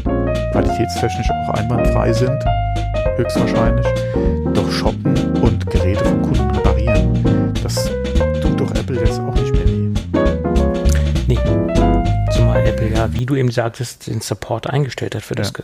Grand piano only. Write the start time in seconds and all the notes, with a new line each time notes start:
0.06 G#3 C4 C#4 F4 C#5
0.27 D#5
0.54 G#3 C4 C#4 F4
0.69 F5
0.98 F#5
1.29 F5
1.74 G3 A#3 C#4 F4 D#5
2.08 C#5
2.27 D#5
2.46 F5
2.94 D#5
3.06 C5
3.25 D#5
3.35 F#3 A3 C4 D#4 D#5
3.54 C#5
3.85 C5
4.14 F3 G3 A#3 C#4 A#4
4.45 F3 G3 A#3 C4
5.05 D#3 F#3 A#3 C4
5.34 D#3 F#3 A#3 C4
5.67 A#4
5.80 C5
5.96 C#5
6.05 D#3 F#3 A#3 C4 C5
6.28 D#4
6.39 F#4
6.57 A#4
6.69 C5
6.87 D#5
6.94 D#3 F#3 A#3 D#4
7.24 D#3 F#3 A#3 C4
7.77 C5
7.90 B4
8.20 C5
8.44 D#3 F#3 A#3 C4
8.96 B4
9.10 F#4
9.38 G#4
10.13 F3 G#3 B3 D#4 C#5
10.28 B4
10.44 F3 G#3 B3 F4
10.59 C#5
11.37 D5
11.46 F3 G#3 B3 E4
11.69 E5
11.77 F3 G#3 B3 E4
11.81 F5
12.28 D#5
12.55 C5